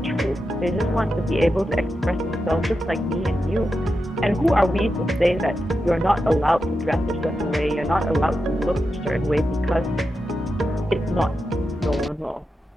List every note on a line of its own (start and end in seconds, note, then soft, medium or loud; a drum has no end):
0.00 0.79 C#3 medium
0.00 0.76 F#3 medium
0.00 0.79 B3 medium
0.00 1.70 D#4 medium
0.05 0.32 A#1 medium
0.05 0.24 F#3 medium
0.05 0.24 B3 medium
0.05 0.24 C#4 medium
0.05 0.24 D#4 medium
0.05 shaker soft
0.19 0.29 C#5 medium
0.19 kick medium
0.19 cross-stick medium
0.19 clap medium
0.19 shaker medium
0.35 0.62 B1 medium
0.35 high conga medium
0.35 shaker medium
0.49 0.70 F#3 medium
0.49 0.70 B3 medium
0.49 0.70 C#4 medium
0.49 0.71 D#4 medium
0.49 0.60 G#4 medium
0.49 shaker medium
0.67 0.78 F#1 medium
0.67 high conga medium
0.67 shaker medium
0.80 1.54 G#1 loud
0.80 1.71 B2 medium
0.80 1.01 G#3 medium
0.80 1.71 G#3 medium
0.80 1.01 A#3 medium
0.80 4.44 A#3 medium
0.80 1.01 B3 medium
0.80 1.01 D#4 loud
0.80 0.90 A#4 loud
0.80 kick loud
0.80 cross-stick loud
0.80 low conga medium
0.80 shaker medium
0.97 shaker medium
1.11 1.21 B4 medium
1.11 high conga medium
1.27 1.46 G#3 medium
1.27 1.46 A#3 medium
1.27 1.46 B3 medium
1.27 1.46 D#4 medium
1.27 shaker medium
1.41 1.51 G#4 medium
1.41 kick loud
1.41 low conga medium
1.41 shaker medium
1.59 high conga medium
1.59 shaker soft
1.72 1.99 D#2 loud
1.72 3.24 D#3 medium
1.72 1.93 F#3 medium
1.72 3.24 F#3 medium
1.72 1.93 A#3 medium
1.72 1.93 D#4 medium
1.72 3.24 F4 medium
1.72 1.93 F4 medium
1.72 1.82 A#4 medium
1.72 kick medium
1.72 low conga medium
1.72 shaker soft
1.90 shaker soft
2.02 2.44 D#2 loud
2.02 2.46 F#3 medium
2.02 2.46 A#3 medium
2.02 2.46 D#4 medium
2.02 2.46 F4 loud
2.02 kick loud
2.02 cross-stick medium
2.02 low conga medium
2.02 shaker medium
2.19 2.28 A#4 medium
2.19 shaker medium
2.33 cross-stick medium
2.33 high conga medium
2.33 shaker soft
2.49 2.62 F2 medium
2.49 2.69 F#3 medium
2.49 2.69 A#3 medium
2.49 2.69 D#4 medium
2.49 2.69 F4 medium
2.49 2.58 G#4 medium
2.49 shaker soft
2.64 2.91 C#2 medium
2.64 kick medium
2.64 cross-stick medium
2.64 clap medium
2.64 shaker medium
2.80 2.89 A#4 medium
2.80 high conga medium
2.80 shaker medium
2.94 3.21 F1 medium
2.94 3.15 F#3 medium
2.94 3.15 A#3 medium
2.94 3.15 D#4 medium
2.94 3.15 F4 medium
2.94 shaker medium
3.12 3.20 A#4 medium
3.12 high conga medium
3.12 shaker medium
3.25 3.99 F#1 loud
3.25 5.68 C#3 medium
3.25 3.46 F#3 loud
3.25 5.68 F#3 medium
3.25 3.46 A#3 medium
3.25 3.46 C#4 medium
3.25 4.46 F#4 medium
3.25 3.46 F#4 loud
3.25 3.35 A#4 loud
3.25 kick loud
3.25 cross-stick loud
3.25 low conga medium
3.25 shaker medium
3.42 shaker medium
3.56 3.66 C#5 medium
3.56 high conga medium
3.72 3.91 F#3 medium
3.72 3.91 A#3 medium
3.72 3.91 C#4 medium
3.72 3.91 F#4 medium
3.72 cross-stick medium
3.72 shaker medium
3.86 3.96 G#4 medium
3.86 kick loud
3.86 low conga medium
3.86 shaker medium
4.04 high conga medium
4.04 shaker medium
4.17 4.44 A#1 medium
4.17 4.38 F#3 medium
4.17 4.38 A#3 medium
4.17 4.38 C#4 medium
4.17 4.38 F#4 medium
4.17 4.27 A#4 medium
4.17 low conga medium
4.17 shaker soft
4.35 shaker soft
4.47 4.89 B1 loud
4.47 4.91 F#3 medium
4.47 4.91 B3 medium
4.47 5.69 B3 medium
4.47 4.91 C#4 medium
4.47 6.60 D#4 medium
4.47 4.91 D#4 loud
4.47 kick loud
4.47 cross-stick medium
4.47 low conga medium
4.47 shaker medium
4.64 shaker medium
4.78 4.88 B4 medium
4.78 cross-stick medium
4.78 high conga medium
4.94 5.22 A#1 medium
4.94 5.13 F#3 medium
4.94 5.13 B3 medium
4.94 5.14 C#4 medium
4.94 5.14 D#4 medium
4.94 shaker soft
5.09 5.19 C#5 medium
5.09 kick medium
5.09 cross-stick medium
5.09 clap medium
5.09 shaker medium
5.25 5.52 B1 medium
5.25 high conga medium
5.25 shaker medium
5.39 5.60 F#3 medium
5.39 5.60 B3 medium
5.39 5.60 C#4 medium
5.39 5.60 D#4 medium
5.39 5.49 G#4 medium
5.39 shaker medium
5.56 5.68 F#1 medium
5.56 high conga medium
5.56 shaker medium
5.70 6.44 G#1 loud
5.70 6.61 B2 medium
5.70 5.91 G#3 medium
5.70 6.61 G#3 medium
5.70 5.91 A#3 medium
5.70 9.34 A#3 medium
5.70 5.91 B3 medium
5.70 5.91 D#4 loud
5.70 5.80 A#4 loud
5.70 kick loud
5.70 cross-stick loud
5.70 low conga medium
5.70 shaker medium
5.87 shaker medium
6.01 6.11 B4 medium
6.01 high conga medium
6.17 6.36 G#3 medium
6.17 6.36 A#3 medium
6.17 6.36 B3 medium
6.17 6.36 D#4 medium
6.17 cross-stick medium
6.17 shaker medium
6.31 6.41 G#4 medium
6.31 kick loud
6.31 low conga medium
6.31 shaker medium
6.49 high conga medium
6.49 shaker soft
6.62 6.88 D#2 loud
6.62 8.13 D#3 medium
6.62 6.82 F#3 medium
6.62 10.56 F#3 medium
6.62 6.83 A#3 medium
6.62 6.83 D#4 medium
6.62 8.13 F4 medium
6.62 6.83 F4 medium
6.62 6.72 A#4 medium
6.62 low conga medium
6.62 shaker soft
6.79 shaker soft
6.92 7.34 D#2 loud
6.92 7.36 F#3 medium
6.92 7.36 A#3 medium
6.92 7.36 D#4 medium
6.92 7.36 F4 loud
6.92 kick loud
6.92 cross-stick medium
6.92 low conga medium
6.92 shaker medium
7.09 7.18 A#4 medium
7.09 shaker medium
7.23 cross-stick medium
7.23 high conga medium
7.39 7.52 F2 medium
7.39 7.58 F#3 medium
7.39 7.58 A#3 medium
7.39 7.59 D#4 medium
7.39 7.59 F4 medium
7.39 7.48 G#4 medium
7.39 shaker soft
7.54 kick medium
7.54 cross-stick medium
7.54 clap medium
7.54 shaker medium
7.70 7.79 A#4 medium
7.70 high conga medium
7.70 shaker medium
7.84 8.11 F1 medium
7.84 8.05 F#3 medium
7.84 8.05 A#3 medium
7.84 8.05 D#4 medium
7.84 8.05 F4 medium
7.84 shaker medium
8.01 8.09 A#4 medium
8.01 high conga medium
8.01 shaker medium
8.15 8.89 F#1 loud
8.15 10.57 C#3 medium
8.15 8.36 F#3 medium
8.15 8.36 A#3 medium
8.15 8.36 C#4 medium
8.15 9.36 F#4 medium
8.15 8.36 F#4 loud
8.15 8.25 A#4 loud
8.15 kick loud
8.15 cross-stick loud
8.15 low conga medium
8.15 shaker medium
8.32 shaker medium
8.46 8.55 C#5 medium
8.46 high conga medium
8.62 8.81 F#3 medium
8.62 8.81 A#3 medium
8.62 8.81 C#4 medium
8.62 8.81 F#4 medium
8.62 cross-stick loud
8.62 shaker medium
8.76 8.86 G#4 medium
8.76 kick loud
8.76 low conga medium
8.76 shaker medium
8.94 high conga medium
8.94 shaker soft
9.06 9.33 A#1 medium
9.06 9.27 F#3 medium
9.06 9.27 A#3 medium
9.06 9.28 C#4 medium
9.06 9.28 F#4 medium
9.06 9.17 A#4 medium
9.06 low conga medium
9.06 shaker soft
9.24 shaker soft
9.37 9.79 B1 loud
9.37 9.81 F#3 medium
9.37 9.81 B3 medium
9.37 10.59 B3 medium
9.37 9.81 C#4 medium
9.37 11.50 D#4 medium
9.37 9.81 D#4 loud
9.37 kick loud
9.37 cross-stick medium
9.37 low conga medium
9.37 shaker medium
9.54 shaker medium
9.68 9.78 B4 medium
9.68 cross-stick medium
9.68 high conga medium
9.84 10.11 A#1 medium
9.84 10.03 F#3 medium
9.84 10.03 B3 medium
9.84 10.03 C#4 medium
9.84 10.04 D#4 medium
9.84 shaker soft
9.99 10.09 C#5 medium
9.99 kick medium
9.99 cross-stick medium
9.99 clap medium
9.99 shaker medium
10.15 10.42 B1 medium
10.15 high conga medium
10.15 shaker medium
10.29 10.50 F#3 medium
10.29 10.50 B3 medium
10.29 10.50 C#4 medium
10.29 10.50 D#4 medium
10.29 10.39 G#4 medium
10.29 shaker medium
10.46 10.58 F#1 medium
10.46 high conga medium
10.46 shaker medium
10.60 11.34 G#1 loud
10.60 11.51 B2 medium
10.60 10.80 G#3 loud
10.60 11.51 G#3 medium
10.60 10.80 A#3 medium
10.60 12.08 A#3 medium
10.60 10.81 B3 medium
10.60 10.81 D#4 loud
10.60 10.70 A#4 medium
10.60 kick loud
10.60 cross-stick loud
10.60 low conga medium
10.60 shaker medium
10.77 shaker medium
10.91 11.00 B4 medium
10.91 high conga medium
11.07 11.26 G#3 medium
11.07 11.26 A#3 medium
11.07 11.26 B3 medium
11.07 11.26 D#4 medium
11.07 shaker medium
11.21 11.31 C#5 medium
11.21 kick loud
11.21 low conga medium
11.21 shaker medium
11.38 high conga medium
11.38 shaker soft
11.51 11.78 D#2 medium
11.51 12.08 D#3 medium
11.51 11.72 F#3 medium
11.51 12.08 F#3 medium
11.51 11.72 A#3 medium
11.51 11.72 D#4 medium
11.51 12.08 F4 medium
11.51 11.73 F4 medium
11.51 11.62 A#4 medium
11.51 kick medium
11.51 low conga medium
11.51 shaker soft
11.69 shaker soft
11.82 12.08 D#2 loud
11.82 12.08 F#3 medium
11.82 12.08 A#3 medium
11.82 12.08 D#4 medium
11.82 12.08 F4 loud
11.82 kick loud
11.82 snare medium
11.82 low conga medium
11.82 shaker medium
11.93 snare medium
11.99 12.07 C#5 medium
11.99 shaker medium
12.03 snare medium